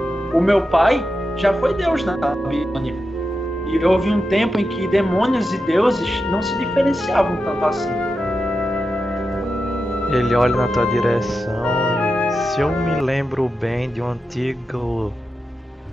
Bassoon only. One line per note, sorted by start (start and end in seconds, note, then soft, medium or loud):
0.00 0.56 C3 soft
0.70 1.72 C#3 soft
1.86 2.97 C3 soft
3.13 4.39 F2 soft
4.55 5.68 F2 soft
5.82 8.17 F2 soft
8.16 10.55 G2 soft
10.56 12.39 G#2 medium
12.68 13.01 C#3 medium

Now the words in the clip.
o meu pai já foi Deus na Babilônia. E houve um tempo em que demônios e deuses não se diferenciavam tanto assim. Ele olha na tua direção e se eu me lembro bem de um antigo